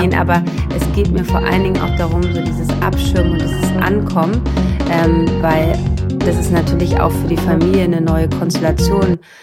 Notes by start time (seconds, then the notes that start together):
Already playing: F1 D#3 G#3 C4 F4
0.11 C4, closed hi-hat
0.34 F3, closed hi-hat
0.47 snare
0.58 C2, kick, closed hi-hat
0.71 snare
0.81 D#3, snare, closed hi-hat
0.94 D#2, kick
1.05 F3, kick, closed hi-hat
1.17 A#3, closed hi-hat
1.28 C#3 F#3 A#3 A#4, kick, closed hi-hat
1.52 F#1, snare, closed hi-hat
1.64 F#1
1.75 F4, snare, closed hi-hat
1.88 kick
1.99 open hi-hat
2.11 kick
2.22 F#2 F4, closed hi-hat
2.34 C4 F4, closed hi-hat
2.45 F#1 A#3, closed hi-hat
2.69 snare, closed hi-hat
2.81 F#4, closed hi-hat
2.92 F#1 C#4, kick, closed hi-hat
3.05 kick
3.16 D#4, kick, closed hi-hat
3.39 F#1 C#4, closed hi-hat
3.52 F#1 F#4
3.63 F#3, snare, closed hi-hat
3.75 F#3
3.86 C#4, closed hi-hat
4.10 F#3, closed hi-hat
4.23 snare
4.33 C#2, kick, closed hi-hat
4.46 snare
4.57 F#3, snare, closed hi-hat
4.69 C#2, kick
4.80 C#4, snare, closed hi-hat
4.86 snare, closed hi-hat
4.93 C4, snare, closed hi-hat
4.98 snare, closed hi-hat
5.04 F#3 F#4 A#4, kick, closed hi-hat
5.27 F#1, snare, closed hi-hat
5.40 F#1
5.51 F4, snare, closed hi-hat
5.63 kick
5.74 open hi-hat
5.86 kick
5.97 F#2, closed hi-hat
6.10 C4, closed hi-hat
6.20 F#1 A#3 G#4, snare, closed hi-hat
6.33 G#4, kick
6.44 open hi-hat
6.56 F#4, snare, closed hi-hat
6.67 F#1 C#4, kick
6.80 open hi-hat
6.91 A#4, kick, closed hi-hat
7.04 A#4
7.14 F#1 C#4, closed hi-hat
7.27 F#1 F#4
7.38 F#3, snare, closed hi-hat
7.51 F#3
7.61 C#4, snare, closed hi-hat
7.74 snare, closed hi-hat
7.85 F#3
8.08 F#3, kick, closed hi-hat
8.21 F#1
8.32 C4, snare, closed hi-hat
8.44 F3
8.55 A#3, snare, closed hi-hat
8.67 F4, kick
8.78 D#3 F3 G#3 C4 F4 A#4, kick, closed hi-hat
9.02 F1, snare, closed hi-hat